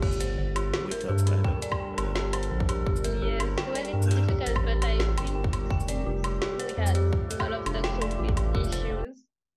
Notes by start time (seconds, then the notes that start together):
0.02 G1 G3 D4 G4 A4 A#4, kick, crash
0.12 shaker
0.20 C5, closed hi-hat, shaker
0.38 G1 C5
0.56 G4, closed hi-hat, low woodblock
0.74 G4, snare
0.91 A#4, closed hi-hat
1.01 closed hi-hat
1.09 G2 G4
1.18 shaker
1.27 D4, closed hi-hat
1.44 G5, kick
1.62 D5, closed hi-hat, shaker
1.72 kick, low woodblock
1.80 G5
1.98 G1 G4, closed hi-hat, low woodblock
2.15 G4, snare
2.33 C5, closed hi-hat, low woodblock
2.43 closed hi-hat
2.51 A#1 C5
2.60 kick
2.69 G4, closed hi-hat, low woodblock
2.87 G1 G4, kick
2.96 shaker
3.04 A#4, closed hi-hat, shaker
3.22 G1 G4
3.40 D4, closed hi-hat, low woodblock
3.58 G5, snare
3.75 D5, closed hi-hat
3.85 closed hi-hat
3.93 G2 G5
4.02 shaker
4.11 G4, closed hi-hat
4.29 G4, kick
4.46 A1 C5, closed hi-hat, shaker
4.56 kick, low woodblock
4.64 C5
4.82 G4, closed hi-hat, low woodblock
5.00 G4, snare
5.17 G1 G5, closed hi-hat, low woodblock
5.27 closed hi-hat
5.35 G5
5.44 kick
5.53 G4, closed hi-hat, low woodblock
5.70 F1 A3 F4 G5, kick
5.80 shaker
5.88 D5, closed hi-hat, shaker
6.06 F1 F4
6.24 G4, closed hi-hat, low woodblock
6.42 G4, snare
6.59 C5, closed hi-hat
6.69 closed hi-hat
6.77 F2 C5
6.87 shaker
6.95 G4, closed hi-hat
7.13 G4, kick
7.30 A4, closed hi-hat, shaker
7.40 kick, low woodblock
7.48 G4
7.66 F1 D4, closed hi-hat, low woodblock
7.84 G5, snare
8.02 D5, closed hi-hat, low woodblock
8.11 closed hi-hat
8.19 A1 F4
8.29 kick
8.37 G4, closed hi-hat, low woodblock
8.55 F1 G4, kick
8.64 shaker
8.72 C5, closed hi-hat, shaker
8.90 F1 C5